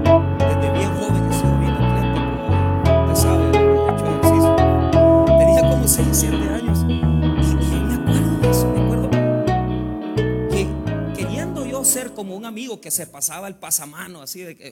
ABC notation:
X:1
M:4/4
L:1/16
Q:"Swing 16ths" 1/4=86
K:Bmix
V:1 name="Oud"
E2 C12 z2 | E4 G4 E2 F2 E2 E2- | E12- E2 z2 | B,4 D2 F4 A2 F2 D2 |
C12 z4 |]
V:2 name="Clean electric guitar"
[F,,C,E,B,CA]2 [E,B,CA] [E,B,CA] [F,,C,E,B,CA] [E,B,CA]2 [E,B,CA]2 [E,B,CA] [E,B,CA] [E,B,CA] [F,,C,E,B,CA] [E,B,CA] [E,B,CA]2 | [E,F,CEG]2 [F,CEG] [CEG] [E,F,CEG] [CEG]2 [CEG]2 [CEG] [F,CEG] [CEG] [E,F,CEG]2 [C,E,B,]2 | [C,E,B,]2 [C,E,B,D] [E,B,D] [C,E,B,D] [E,B,]2 [E,B,]2 [E,B,D] [C,E,B,D] [E,B,D] [C,E,B,]2 [C,E,B,D]2 | [B,,F,A,D]2 [B,,F,A,D]2 [B,,F,A,D]2 [B,,F,A,D] [F,A,D]2 [F,A,D] [B,,F,A,D]2 [B,,F,A,D]2 [E,G,CE] [G,CE] |
[A,,E,G,CE]2 [E,G,CE]2 [A,,E,G,CE]2 [E,G,CE] [G,CE]2 [G,CE] [E,G,CE]2 [A,,E,G,CE]2 [E,G,CE] [G,CE] |]
V:3 name="Picked electric bass" clef=bass
F,,,2 F,,,4 A,,,2 C,,2 B,,,4 F,,,2 | E,,,2 E,,,4 G,,,2 F,,,2 E,,,2 E,,,2 C,,2 | C,,2 C,,4 E,,2 D,,2 C,,4 A,,,2 | B,,,2 B,,,2 B,,2 B,,,3 z B,,,2 C,,2 A,,,2 |
A,,,8- A,,, z A,,,2 C,,2 G,,,2 |]